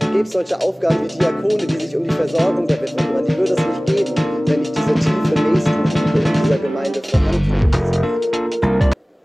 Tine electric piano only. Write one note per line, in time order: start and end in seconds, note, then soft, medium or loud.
0.01 0.20 A3 medium
0.01 0.20 D4 medium
0.01 0.20 F#4 medium
0.01 0.20 A4 loud
0.90 1.03 A3 medium
0.90 1.02 D4 medium
0.90 1.03 F#4 medium
0.90 1.02 A4 loud
1.20 1.39 A3 medium
1.20 1.39 D4 medium
1.20 1.39 F#4 medium
1.20 1.39 A4 loud
2.09 2.21 A3 medium
2.09 2.21 D4 medium
2.09 2.21 F#4 medium
2.09 2.21 A4 medium
2.38 2.58 A#3 medium
2.38 2.58 D4 medium
2.38 2.58 F4 medium
2.38 2.58 A4 loud
2.98 3.17 A#3 medium
2.98 3.17 D4 medium
2.98 3.17 F4 medium
2.98 3.17 A4 loud
3.57 3.77 A#3 loud
3.57 3.77 D4 medium
3.57 3.77 F4 medium
3.57 3.77 A4 loud
4.17 4.36 A#3 loud
4.17 4.36 D4 medium
4.17 4.36 F4 medium
4.17 4.36 A4 loud
4.76 4.95 A3 medium
4.76 4.96 D4 medium
4.76 4.95 F4 medium
4.76 4.95 A4 loud
5.06 5.25 A3 loud
5.06 5.25 D4 medium
5.06 5.25 F4 medium
5.06 5.25 A4 loud
5.36 5.55 A3 loud
5.36 5.55 D4 medium
5.36 5.55 F4 medium
5.36 5.55 A4 loud
5.65 5.85 A3 loud
5.65 5.85 D4 medium
5.65 5.85 F4 medium
5.65 5.85 A4 loud
5.95 6.14 A3 loud
5.95 6.14 D4 medium
5.95 6.14 F4 medium
5.95 6.14 A4 loud
6.25 6.44 A3 loud
6.25 6.44 D4 medium
6.25 6.44 F4 medium
6.25 6.44 A4 loud
7.14 7.33 A#3 medium
7.14 7.33 D4 medium
7.14 7.33 F4 medium
7.14 7.33 A4 loud
8.03 8.15 A#3 medium
8.03 8.15 D4 medium
8.03 8.15 F4 medium
8.03 8.15 A4 loud
8.33 8.45 A#3 loud
8.33 8.45 D4 medium
8.33 8.45 F4 medium
8.33 8.45 A4 loud
8.62 8.77 A#3 medium
8.62 8.77 D4 medium
8.62 8.77 F4 medium
8.62 8.77 A#4 medium
8.81 8.93 A#3 medium
8.81 8.93 D4 medium
8.81 8.93 F4 medium
8.81 8.93 G4 loud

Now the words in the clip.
gäbe es solche Aufgaben wie Diakone, die sich um die Versorgung der Witwen kümmern. Die würde es nicht geben, wenn nicht diese tiefe Nächstenliebe in dieser Gemeinde vorhanden gewesen wäre.